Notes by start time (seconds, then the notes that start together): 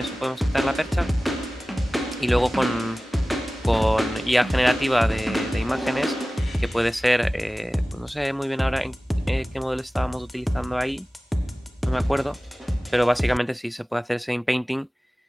0.07 closed hi-hat, ride
0.15 closed hi-hat
0.24 closed hi-hat
0.41 kick, snare, closed hi-hat, ride
0.58 snare, closed hi-hat
0.66 closed hi-hat
0.75 closed hi-hat, ride
0.84 closed hi-hat
0.92 kick, closed hi-hat
1.01 snare
1.09 kick, snare, closed hi-hat, ride
1.26 snare, closed hi-hat
1.43 closed hi-hat, ride
1.51 closed hi-hat
1.60 closed hi-hat
1.69 snare
1.77 kick, closed hi-hat, ride
1.94 snare, closed hi-hat
2.03 snare
2.11 closed hi-hat, ride
2.28 kick, closed hi-hat
2.37 snare
2.46 closed hi-hat, ride
2.54 snare
2.63 snare, closed hi-hat
2.80 closed hi-hat, ride
2.88 closed hi-hat
2.97 closed hi-hat
3.14 kick, snare, closed hi-hat, ride
3.30 snare, closed hi-hat
3.39 closed hi-hat
3.47 closed hi-hat, ride
3.57 closed hi-hat
3.65 kick, closed hi-hat
3.73 snare
3.82 kick, snare, closed hi-hat, ride
3.98 snare, closed hi-hat
4.16 closed hi-hat, ride
4.33 closed hi-hat
4.42 snare
4.50 kick, closed hi-hat, ride
4.67 snare, closed hi-hat
4.75 snare
4.84 closed hi-hat, ride
5.01 kick, closed hi-hat
5.10 snare
5.18 closed hi-hat, ride
5.27 snare
5.35 snare, closed hi-hat
5.52 kick, closed hi-hat, ride
5.61 closed hi-hat
5.69 snare, closed hi-hat
5.74 snare, closed hi-hat
5.78 snare, closed hi-hat
5.82 snare, closed hi-hat
5.86 snare, closed hi-hat, ride
5.95 snare, closed hi-hat
6.03 snare, closed hi-hat
6.12 snare, closed hi-hat
6.21 snare, closed hi-hat, ride
6.29 closed hi-hat
6.38 kick, closed hi-hat, crash
6.55 kick, closed hi-hat
6.72 closed hi-hat
6.89 closed hi-hat
7.06 closed hi-hat
7.23 kick, closed hi-hat
7.40 closed hi-hat
7.57 closed hi-hat
7.74 kick, closed hi-hat
7.91 closed hi-hat
8.08 closed hi-hat
8.25 closed hi-hat
8.42 closed hi-hat
8.59 kick, closed hi-hat
8.76 closed hi-hat
8.93 closed hi-hat
9.10 kick, closed hi-hat
9.27 kick, closed hi-hat
9.44 closed hi-hat
9.61 closed hi-hat
9.79 closed hi-hat
9.96 kick, closed hi-hat
10.13 closed hi-hat
10.30 closed hi-hat
10.47 kick, closed hi-hat
10.64 closed hi-hat
10.81 closed hi-hat
10.98 closed hi-hat
11.15 closed hi-hat
11.32 kick, closed hi-hat
11.49 closed hi-hat
11.66 closed hi-hat
11.83 kick, closed hi-hat
11.91 snare
12.00 kick, snare, closed hi-hat
12.16 closed hi-hat
12.34 closed hi-hat
12.43 closed hi-hat
12.51 closed hi-hat
12.60 snare
12.68 kick, closed hi-hat
12.85 closed hi-hat
12.93 snare
13.02 closed hi-hat
13.19 kick, closed hi-hat
13.28 snare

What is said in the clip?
eso podemos quitar la percha. Y luego con, con IA generativa de, de, imágenes, que puede ser, eh, pues no sé muy bien ahora en eh, qué modelo estábamos utilizando ahí, no me acuerdo, pero básicamente sí se puede hacer ese inpainting